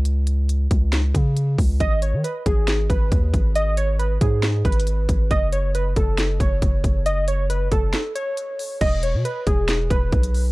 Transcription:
<<
  \new Staff \with { instrumentName = "Synth keys" } { \time 4/4 \key fis \dorian \tempo 4 = 137 r1 | dis''8 cis''8 b'8 gis'4 b'4. | dis''8 cis''8 b'8 gis'4 b'4. | dis''8 cis''8 b'8 a'4 cis''4. |
dis''8 cis''8 b'8 a'4 cis''4. | dis''8 cis''8 b'8 gis'4 b'4. | }
  \new Staff \with { instrumentName = "808-style bass" } { \clef bass \time 4/4 \key fis \dorian cis,4. cis,4 cis4 cis,8 | gis,,8. dis16 r8 gis,,4 gis,,8 dis,8 gis,,8~ | gis,,4. gis,4 gis,,4 gis,,8 | fis,,4. fis,,4 fis,,8 fis,,8 fis,,8~ |
fis,,4. fis,,8 r2 | e,,8. b,16 r8 e,,4 e,,8 b,,4 | }
  \new DrumStaff \with { instrumentName = "Drums" } \drummode { \time 4/4 hh8 hh8 hh8 <hh bd>8 <hh sn>8 <hh bd>8 hh8 <hho bd>8 | <hh bd>8 hh8 hh8 <hh bd>8 <hh sn>8 <hh bd>8 <hh bd>8 <hh bd>8 | hh8 hh8 hh8 <hh bd>8 \tuplet 3/2 { <hh sn>16 r16 r16 <hh bd>16 hh16 hh16 } hh8 <hh bd>8 | <hh bd>8 hh8 hh8 <hh bd>8 <hh sn>8 <hh bd>8 <hh bd>8 <hh bd>8 |
hh8 hh8 hh8 <hh bd>8 <hh sn>8 hh8 hh8 hho8 | <cymc hh bd>8 hh8 hh8 <hh bd>8 <hh sn>8 <hh bd>8 <hh bd>16 hh16 hho8 | }
>>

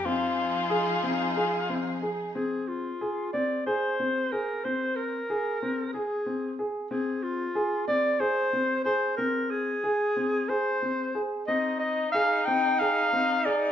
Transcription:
<<
  \new Staff \with { instrumentName = "Celesta" } { \time 7/8 \key f \dorian \tempo 4 = 92 r4 ees'''2~ ees'''8 | r2. r8 | r2. r8 | r2. r8 |
r2. r8 | r2. r8 | }
  \new Staff \with { instrumentName = "Clarinet" } { \time 7/8 \key f \dorian r2. r8 | aes'8 f'4 d''8 c''4 bes'8 | c''8 bes'4. aes'4 r8 | aes'8 f'4 d''8 c''4 c''8 |
bes'8 aes'4. c''4 r8 | ees''8 ees''8 f''8 g''8 f''4 d''8 | }
  \new Staff \with { instrumentName = "Grand piano" } { \time 7/8 \key f \dorian c'4 aes'8 c'8 aes'8 c'8 aes'8 | c'4 aes'8 c'8 aes'8 c'8 aes'8 | c'4 aes'8 c'8 aes'8 c'8 aes'8 | c'4 aes'8 c'8 aes'8 c'8 aes'8 |
c'4 aes'8 c'8 aes'8 c'8 aes'8 | c'4 aes'8 c'8 aes'8 c'8 aes'8 | }
  \new Staff \with { instrumentName = "Soprano saxophone" } { \time 7/8 \key f \dorian f'2. r8 | r2. r8 | r2. r8 | r2. r8 |
r2. r8 | ees'2.~ ees'8 | }
  \new Staff \with { instrumentName = "String section" } { \time 7/8 \key f \dorian <f ees' aes'>2.~ <f ees' aes'>8 | r2. r8 | r2. r8 | r2. r8 |
r2. r8 | r2. r8 | }
>>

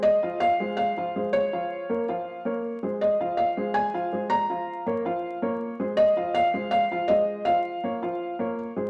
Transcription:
<<
  \new Staff \with { instrumentName = "Felt piano" } { \time 4/4 \key f \minor \tempo 4 = 162 ees''4 f''4 f''4. des''8~ | des''4. r2 r8 | ees''4 f''4 aes''4. bes''8~ | bes''4. r2 r8 |
ees''4 f''4 f''4 ees''4 | f''2. r4 | }
  \new Staff \with { instrumentName = "Upright piano" } { \time 4/4 \key f \minor <aes aes' c''>8 <f f' f''>4 <aes aes' c''>4 <f f' f''>8 <aes aes' c''>4 | <f f' f''>4 <bes bes' des''>8 <f f' f''>4 <bes bes' des''>4 <aes aes' c''>8~ | <aes aes' c''>8 <f f' f''>4 <aes aes' c''>4 <f f' f''>8 <aes aes' c''>4 | <f f' f''>4 <bes bes' des''>8 <f f' f''>4 <bes bes' des''>4 <aes aes' c''>8~ |
<aes aes' c''>8 <f f' f''>4 <aes aes' c''>4 <f f' f''>8 <aes aes' c''>4 | <f f' f''>4 <bes bes' des''>8 <f f' f''>4 <bes bes' des''>4 <aes aes' c''>8 | }
>>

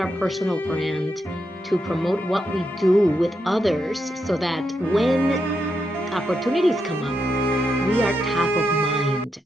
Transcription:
<<
  \new Staff \with { instrumentName = "Cello" } { \time 4/4 \key f \minor \tempo 4 = 52 g'4 f'2~ f'8 r8 | aes'16 aes'16 aes'16 aes'16 aes'16 aes'16 aes'16 aes'16 aes'16 aes'16 aes'16 aes'16 aes'16 aes'16 aes'16 aes'16 | }
  \new Staff \with { instrumentName = "Cello" } { \time 4/4 \key f \minor c'8 c'8 c'8 c'8 c'8 c'8 c'8 c'8 | ees'4 f'8. g'16 aes'8. bes'16 aes'4 | }
  \new Staff \with { instrumentName = "Cello" } { \clef bass \time 4/4 \key f \minor aes8 aes8 g4 aes8. bes16 c'8. des'16 | aes2 c'4 aes4 | }
  \new Staff \with { instrumentName = "Cello" } { \clef bass \time 4/4 \key f \minor f,8 f,8 f,8 f,8 f,8 f,8 f,8 f,8 | f,4 r4 c,4 r4 | }
>>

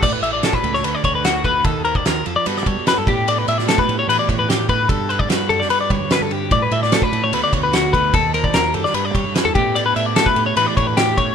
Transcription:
<<
  \new Staff \with { instrumentName = "Clean electric guitar" } { \time 4/4 \key a \mixolydian \tempo 4 = 148 d''16 b'16 e''16 d''16 a'16 b'8 cis''16 b'16 d''16 cis''16 b'16 fis'8 b'8 | a'8 bes'16 d''16 bes'8 a'16 d''16 b'16 d''16 cis''8 b'16 a'16 g'8 | d''16 b'16 e''16 d''16 a'16 b'8 cis''16 b'16 d''16 cis''16 b'16 g'8 b'8 | a'8 b'16 d''16 b'8 a'16 d''16 b'16 d''16 cis''8 b'16 a'16 g'8 |
d''16 b'16 e''16 d''16 a'16 b'8 cis''16 b'16 d''16 cis''16 b'16 fis'8 b'8 | a'8 bes'16 d''16 bes'8 a'16 d''16 b'16 d''16 cis''8 b'16 a'16 g'8 | d''16 b'16 e''16 d''16 a'16 b'8 cis''16 b'16 d''16 cis''16 b'16 g'8 cis''8 | }
  \new Staff \with { instrumentName = "Clean electric guitar" } { \time 4/4 \key a \mixolydian << { r8 g'16 a'16 d'4. d''8 fis'4 | r8 c''4. <g b fis' a'>8 a'8 fis'8 <a b d' g'>8 | a'8 d'4 g'4 d'8 g'4~ | g'8 a'8 fis'4 b'2 |
r8 a'8 d'4 <a b fis' b'>8 d''8 fis'4 | r8 c''8 f'4 r8 g'16 a'16 fis'8 <a b d' g'>8 | g'16 a'16 d'4 g'4 d'8 g'4 | } \\ { a,4. a8 d4. a8 | ees4 ees8 f8 g,4. a,8~ | a,4 a4 e4. a,8 | g,4. g4 d4 g,8 |
a,4. a8 d4. a8 | ees4. g8 g,4. a,8~ | a,4 a4 e4. a,8 | } >> }
  \new Staff \with { instrumentName = "Fingered electric bass" } { \clef bass \time 4/4 \key a \mixolydian a,,16 r16 a,,8 r8 cis,8 d,16 r16 d,4. | ees,4 ees,8 f,16 r16 g,8 g16 g,16 r16 g,16 a,8~ | a,8 a,8 r8 a,8 a,16 r16 a,4. | g,4 g,8 fis,8 r8 g16 g,16 r16 g,8. |
a,16 r16 a,8 r8 a,8 d,16 r16 d,4. | ees,4 ees,8 fis,16 r16 g,8 g16 g,16 r16 e,16 a,8~ | a,8 a,8 r8 a,8 a,16 r16 a,4. | }
  \new DrumStaff \with { instrumentName = "Drums" } \drummode { \time 4/4 <cymc bd>8 cymr8 <cymr sn>16 bd16 cymr16 sn16 cymr8 <bd cymr>8 <cymr sn>8 <bd cymr>8 | <bd cymr>8 cymr16 bd16 <cymr sn>8 cymr8 cymr16 sn16 <bd cymr>8 <cymr sn>8 <bd cymr>8 | cymr8 cymr16 sn16 <cymr sn>16 bd16 cymr8 cymr8 <bd cymr>8 <cymr sn>8 <bd cymr>8 | <bd cymr>8 cymr16 bd16 <cymr sn>8 cymr16 sn16 cymr8 <bd cymr>8 <cymr sn>8 cymr8 |
<bd cymr>8 cymr16 sn16 <cymr sn>16 bd16 cymr8 cymr8 <bd cymr>8 <cymr sn>8 <bd cymr>8 | <bd cymr>8 cymr16 bd16 <cymr sn>8 cymr16 sn16 cymr8 <bd cymr>8 <cymr sn>8 <bd cymr>8 | cymr8 cymr8 <cymr sn>16 bd16 cymr8 cymr8 <bd cymr>8 <cymr sn>8 <bd cymr>8 | }
>>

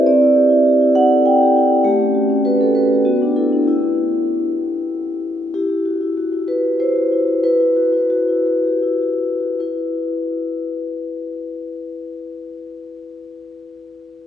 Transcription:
\new Staff \with { instrumentName = "Vibraphone" } { \time 3/4 \key e \minor \tempo 4 = 96 << { d''4. fis''8 g''4 | g'4 b'16 a'16 b'8 fis'16 d'16 e'16 d'16 | e'2~ e'8 r8 | g'4. b'8 c''4 |
b'4 fis'2 | <e' b'>2.~ | <e' b'>2. | } \\ { c'16 e'16 g'16 e'16 g'16 e'16 g'16 a'16 e'16 g'16 e'16 g'16 | a16 cis'16 fis'16 cis'16 fis'16 cis'16 fis'16 g'16 b8 a'8 | g'2. | e'16 e'16 fis'16 e'16 fis'16 e'16 fis'16 g'16 e'16 fis'16 e'16 fis'16 |
e'16 e'16 fis'16 e'8 e'16 fis'16 g'16 e'16 fis'16 e'16 fis'16 | r2. | r2. | } >> }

